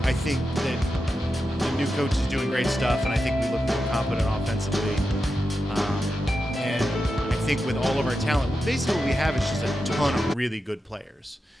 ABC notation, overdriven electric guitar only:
X:1
M:4/4
L:1/8
Q:1/4=116
K:Am
V:1 name="Overdriven electric guitar" clef=bass
[E,G,B,E]2 [E,G,B,E] [E,G,B,E] [E,G,B,E]2 [E,G,B,E] [E,G,B,E] | [C,G,CE]2 [C,G,CE] [C,G,CE] [C,G,CE]2 [C,G,CE] [C,G,CE] | [G,,D,G,B,D]2 [G,,D,G,B,D] [G,,D,G,B,D] [G,,D,G,B,D]2 [G,,D,G,B,D] [G,,D,G,B,D] | [A,,E,A,CE]2 [A,,E,A,CE] [A,,E,A,CE] [A,,E,A,CE]2 [A,,E,A,CE] [A,,E,A,CE] |
[E,G,B,E]2 [E,G,B,E] [E,G,B,E] [G,,D,G,B,D]2 [G,,D,G,B,D] [G,,D,G,B,D] |]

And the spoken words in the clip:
I think that the new coach is doing great stuff, and I think we look more competent offensively. Um, and I think with all of our talent, well, basically what we have is just a ton of really good players.